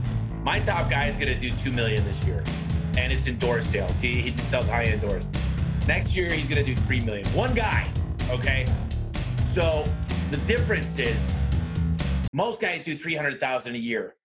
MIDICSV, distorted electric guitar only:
0, 0, Header, 1, 2, 480
1, 0, Start_track
1, 0, Tempo, 477707
1, 60, Time_signature, 4, 2, 24, 8
1, 12336, End_track
2, 0, Start_track
2, 0, Title_t, "Distorted electric guitar"
2, 0, Program_c, 0, 30
2, 44, Note_on_c, 0, 38, 71
2, 55, Note_on_c, 0, 45, 75
2, 486, Note_off_c, 0, 38, 0
2, 492, Note_off_c, 0, 45, 0
2, 530, Note_on_c, 0, 38, 78
2, 533, Note_on_c, 0, 47, 76
2, 753, Note_off_c, 0, 38, 0
2, 755, Note_off_c, 0, 47, 0
2, 773, Note_on_c, 0, 38, 71
2, 784, Note_on_c, 0, 47, 81
2, 996, Note_off_c, 0, 38, 0
2, 1001, Note_off_c, 0, 47, 0
2, 1015, Note_on_c, 0, 38, 72
2, 1020, Note_on_c, 0, 45, 82
2, 1454, Note_off_c, 0, 38, 0
2, 1456, Note_off_c, 0, 45, 0
2, 1505, Note_on_c, 0, 38, 67
2, 1509, Note_on_c, 0, 47, 76
2, 1723, Note_off_c, 0, 38, 0
2, 1725, Note_off_c, 0, 47, 0
2, 1748, Note_on_c, 0, 38, 59
2, 1753, Note_on_c, 0, 47, 82
2, 1965, Note_off_c, 0, 38, 0
2, 1968, Note_off_c, 0, 47, 0
2, 1980, Note_on_c, 0, 43, 67
2, 1988, Note_on_c, 0, 50, 79
2, 2419, Note_off_c, 0, 43, 0
2, 2422, Note_off_c, 0, 50, 0
2, 2464, Note_on_c, 0, 52, 80
2, 2465, Note_on_c, 0, 43, 69
2, 2685, Note_off_c, 0, 43, 0
2, 2685, Note_off_c, 0, 52, 0
2, 2710, Note_on_c, 0, 43, 70
2, 2714, Note_on_c, 0, 52, 71
2, 2928, Note_off_c, 0, 43, 0
2, 2930, Note_off_c, 0, 52, 0
2, 2956, Note_on_c, 0, 43, 68
2, 2963, Note_on_c, 0, 50, 82
2, 3388, Note_off_c, 0, 43, 0
2, 3392, Note_off_c, 0, 50, 0
2, 3440, Note_on_c, 0, 43, 74
2, 3445, Note_on_c, 0, 52, 79
2, 3655, Note_off_c, 0, 43, 0
2, 3657, Note_off_c, 0, 52, 0
2, 3674, Note_on_c, 0, 43, 76
2, 3683, Note_on_c, 0, 52, 77
2, 3892, Note_off_c, 0, 43, 0
2, 3897, Note_off_c, 0, 52, 0
2, 3913, Note_on_c, 0, 43, 67
2, 3921, Note_on_c, 0, 50, 78
2, 4348, Note_off_c, 0, 43, 0
2, 4353, Note_off_c, 0, 50, 0
2, 4404, Note_on_c, 0, 43, 73
2, 4408, Note_on_c, 0, 52, 65
2, 4618, Note_off_c, 0, 43, 0
2, 4620, Note_off_c, 0, 52, 0
2, 4649, Note_on_c, 0, 43, 67
2, 4651, Note_on_c, 0, 52, 79
2, 4861, Note_off_c, 0, 43, 0
2, 4862, Note_off_c, 0, 52, 0
2, 4877, Note_on_c, 0, 43, 70
2, 4883, Note_on_c, 0, 50, 80
2, 5311, Note_off_c, 0, 43, 0
2, 5314, Note_off_c, 0, 50, 0
2, 5360, Note_on_c, 0, 43, 67
2, 5371, Note_on_c, 0, 52, 85
2, 5576, Note_off_c, 0, 43, 0
2, 5582, Note_off_c, 0, 52, 0
2, 5601, Note_on_c, 0, 43, 74
2, 5608, Note_on_c, 0, 52, 75
2, 5817, Note_off_c, 0, 43, 0
2, 5821, Note_off_c, 0, 52, 0
2, 5835, Note_on_c, 0, 38, 73
2, 5839, Note_on_c, 0, 45, 89
2, 6271, Note_off_c, 0, 38, 0
2, 6273, Note_off_c, 0, 45, 0
2, 6315, Note_on_c, 0, 38, 65
2, 6319, Note_on_c, 0, 47, 76
2, 6534, Note_off_c, 0, 38, 0
2, 6536, Note_off_c, 0, 47, 0
2, 6547, Note_on_c, 0, 38, 68
2, 6555, Note_on_c, 0, 47, 74
2, 6770, Note_off_c, 0, 38, 0
2, 6774, Note_off_c, 0, 47, 0
2, 6792, Note_on_c, 0, 38, 70
2, 6797, Note_on_c, 0, 45, 80
2, 7228, Note_off_c, 0, 38, 0
2, 7231, Note_off_c, 0, 45, 0
2, 7266, Note_on_c, 0, 38, 70
2, 7269, Note_on_c, 0, 47, 86
2, 7489, Note_off_c, 0, 38, 0
2, 7491, Note_off_c, 0, 47, 0
2, 7520, Note_on_c, 0, 38, 64
2, 7522, Note_on_c, 0, 47, 83
2, 7736, Note_off_c, 0, 38, 0
2, 7737, Note_off_c, 0, 47, 0
2, 7752, Note_on_c, 0, 38, 84
2, 7755, Note_on_c, 0, 45, 92
2, 8188, Note_off_c, 0, 38, 0
2, 8189, Note_off_c, 0, 45, 0
2, 8229, Note_on_c, 0, 38, 64
2, 8232, Note_on_c, 0, 47, 73
2, 8450, Note_off_c, 0, 38, 0
2, 8451, Note_off_c, 0, 47, 0
2, 8464, Note_on_c, 0, 38, 62
2, 8466, Note_on_c, 0, 47, 78
2, 8687, Note_off_c, 0, 38, 0
2, 8688, Note_off_c, 0, 47, 0
2, 8709, Note_on_c, 0, 38, 66
2, 8713, Note_on_c, 0, 45, 89
2, 9144, Note_off_c, 0, 38, 0
2, 9146, Note_off_c, 0, 45, 0
2, 9186, Note_on_c, 0, 38, 67
2, 9191, Note_on_c, 0, 47, 86
2, 9406, Note_off_c, 0, 38, 0
2, 9409, Note_off_c, 0, 47, 0
2, 9422, Note_on_c, 0, 38, 64
2, 9428, Note_on_c, 0, 47, 79
2, 9644, Note_off_c, 0, 38, 0
2, 9646, Note_off_c, 0, 47, 0
2, 9661, Note_on_c, 0, 45, 75
2, 9669, Note_on_c, 0, 52, 81
2, 10098, Note_off_c, 0, 45, 0
2, 10102, Note_off_c, 0, 52, 0
2, 10134, Note_on_c, 0, 45, 68
2, 10145, Note_on_c, 0, 54, 88
2, 10358, Note_off_c, 0, 45, 0
2, 10363, Note_off_c, 0, 54, 0
2, 10374, Note_on_c, 0, 45, 73
2, 10382, Note_on_c, 0, 54, 64
2, 10597, Note_off_c, 0, 45, 0
2, 10601, Note_off_c, 0, 54, 0
2, 10616, Note_on_c, 0, 45, 70
2, 10619, Note_on_c, 0, 52, 83
2, 11052, Note_off_c, 0, 45, 0
2, 11054, Note_off_c, 0, 52, 0
2, 11096, Note_on_c, 0, 45, 78
2, 11100, Note_on_c, 0, 54, 87
2, 11316, Note_off_c, 0, 45, 0
2, 11318, Note_off_c, 0, 54, 0
2, 11338, Note_on_c, 0, 45, 70
2, 11343, Note_on_c, 0, 54, 77
2, 11556, Note_off_c, 0, 45, 0
2, 11559, Note_off_c, 0, 54, 0
2, 11578, Note_on_c, 0, 45, 70
2, 11579, Note_on_c, 0, 52, 86
2, 12010, Note_off_c, 0, 45, 0
2, 12011, Note_off_c, 0, 52, 0
2, 12060, Note_on_c, 0, 45, 65
2, 12071, Note_on_c, 0, 54, 84
2, 12275, Note_off_c, 0, 45, 0
2, 12281, Note_off_c, 0, 54, 0
2, 12305, Note_on_c, 0, 45, 63
2, 12336, Note_off_c, 0, 45, 0
2, 12336, End_track
0, 0, End_of_file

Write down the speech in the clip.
My top guy is going to do two million this year, and it's in door sales. He he just sells high end doors. Next year he's going to do three million. One guy, okay. So the difference is most guys do 300,000 a year.